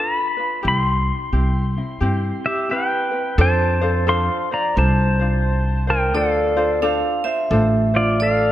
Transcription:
0.00 0.38 D4 medium
0.00 0.38 F4 medium
0.00 0.38 A4 soft
0.00 0.36 B4 medium
0.00 0.68 B5 medium
0.37 0.63 D4 soft
0.37 0.63 F4 soft
0.37 0.63 B4 soft
0.63 1.09 C2 medium
0.63 1.32 C4 medium
0.63 1.33 E4 medium
0.63 1.31 G4 medium
0.68 2.68 C6 medium
1.33 1.77 C2 medium
1.33 1.76 C4 medium
1.33 1.76 E4 medium
1.33 1.76 G4 medium
1.78 2.01 C4 soft
1.78 2.01 E4 soft
2.00 2.29 G2 medium
2.00 2.70 C4 medium
2.00 2.70 E4 medium
2.00 2.68 G4 medium
2.46 2.70 G4 soft
2.46 2.71 E5 medium
2.69 3.12 C4 medium
2.69 3.10 E4 medium
2.69 3.13 G4 medium
2.69 3.10 B4 medium
2.69 3.36 B4 medium
2.69 3.41 G5 medium
3.11 3.38 C4 soft
3.11 3.38 E4 soft
3.11 3.38 B4 soft
3.38 4.28 F2 loud
3.38 3.81 D4 medium
3.38 3.80 F4 medium
3.38 3.81 A4 medium
3.38 3.80 C5 medium
3.38 6.22 C5 medium
3.38 4.05 C5 medium
3.38 4.11 A5 medium
3.81 4.06 D4 medium
3.81 4.07 F4 medium
3.81 4.06 A4 medium
3.81 4.07 C5 medium
4.07 4.50 D4 medium
4.07 4.51 F4 medium
4.07 4.50 A4 medium
4.07 4.50 C5 medium
4.07 4.48 F5 medium
4.07 4.52 C6 loud
4.51 4.76 D4 soft
4.51 4.76 F4 soft
4.51 4.77 C5 medium
4.51 4.76 D5 medium
4.51 4.78 A#5 medium
4.76 6.13 C2 loud
4.76 5.19 D4 medium
4.76 5.19 F4 medium
4.76 5.19 A4 medium
4.76 5.18 C5 medium
4.76 5.84 C5 medium
4.76 5.90 A5 loud
5.19 5.89 D4 soft
5.19 5.88 F4 soft
5.19 5.87 C5 medium
5.87 6.13 D4 soft
5.87 6.13 F4 soft
5.87 6.13 A#4 medium
5.87 6.13 C5 medium
5.87 6.15 G5 medium
6.13 7.02 D2 loud
6.13 6.56 D4 medium
6.13 6.56 F4 medium
6.13 6.56 A4 medium
6.13 6.55 C5 medium
6.13 6.84 D5 medium
6.17 6.80 A4 medium
6.17 6.80 F5 medium
6.57 6.81 D4 medium
6.57 6.82 F4 medium
6.57 6.81 A4 medium
6.57 6.82 C5 medium
6.82 7.25 D4 medium
6.82 7.25 F4 medium
6.82 7.25 A4 medium
6.82 7.23 C5 medium
6.82 7.26 F5 medium
7.24 7.50 D4 soft
7.24 7.51 F4 medium
7.24 7.50 C5 medium
7.24 8.21 E5 loud
7.51 8.52 A1 loud
7.51 7.93 D4 medium
7.51 7.93 F4 medium
7.51 7.93 A4 medium
7.51 7.93 C5 medium
7.94 8.52 D4 soft
7.94 8.52 F4 soft
7.94 8.19 F4 medium
7.94 8.52 C5 medium
7.94 8.21 D5 medium
8.20 8.52 A4 medium
8.20 8.52 D5 loud
8.20 8.52 F5 medium

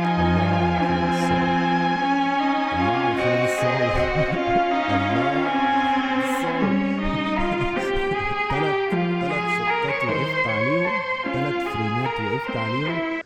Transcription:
0.00 1.96 F3 medium
0.00 0.45 D#4 medium
0.00 0.46 D#5 medium
0.00 3.14 G#5 medium
0.44 0.85 F4 medium
0.44 0.84 F5 medium
0.83 1.99 C4 medium
0.83 2.02 C5 medium
2.00 2.41 C#4 medium
2.00 3.19 C#4 medium
2.00 2.41 C#5 medium
2.39 2.79 D#4 medium
2.39 2.77 D#5 medium
2.78 3.20 F4 medium
2.78 3.17 F5 medium
3.17 4.32 C4 medium
3.17 3.59 F#4 medium
3.17 4.31 D#5 medium
3.17 3.58 F#5 medium
3.57 3.98 G#4 medium
3.57 3.97 G#5 medium
3.96 4.33 F#4 medium
3.96 4.33 F#5 medium
4.32 6.58 C#4 medium
4.32 4.73 F4 medium
4.32 5.44 F5 medium
4.32 4.72 F5 medium
4.71 5.11 D#4 medium
4.71 5.11 D#5 medium
5.09 5.49 F4 medium
5.09 5.47 F5 medium
5.46 6.63 C4 medium
5.46 6.60 C5 medium
5.46 6.59 G#5 medium
6.60 7.55 G3 medium
6.60 6.99 C#4 medium
6.60 7.00 C#5 medium
6.98 7.40 D#4 medium
6.98 7.38 D#5 medium
7.36 7.78 F4 medium
7.36 7.74 F5 medium
7.36 7.65 A#5 medium
7.75 8.70 C4 medium
7.75 8.16 G4 medium
7.75 8.14 G5 medium
8.12 8.55 G#4 medium
8.12 8.50 G#5 medium
8.50 8.91 G4 medium
8.50 8.88 G5 medium
8.50 8.80 A#5 medium
8.89 9.87 F3 medium
8.89 9.32 F4 medium
8.89 9.30 F5 medium
9.28 9.71 G#4 medium
9.28 9.67 G#5 medium
9.67 9.92 A#4 medium
9.67 9.97 G#5 medium
9.67 9.90 A#5 medium
9.88 10.09 C#5 medium
9.88 10.10 C#6 medium
10.08 11.04 D#3 medium
10.08 10.50 C5 medium
10.08 10.50 C6 medium
10.48 10.89 C#5 medium
10.48 10.88 C#6 medium
10.85 11.26 C5 medium
10.85 11.15 A5 medium
10.85 11.26 C6 medium
11.26 12.25 C#4 medium
11.26 11.68 F4 medium
11.26 11.66 F5 medium
11.65 12.08 G#4 medium
11.65 12.08 G#5 medium
12.06 12.48 A#4 medium
12.06 12.36 A#5 medium
12.06 12.46 A#5 medium
12.46 13.21 C4 medium
12.46 12.90 C5 medium
12.46 12.91 C6 medium
12.89 13.21 E4 medium
12.89 13.21 E5 medium

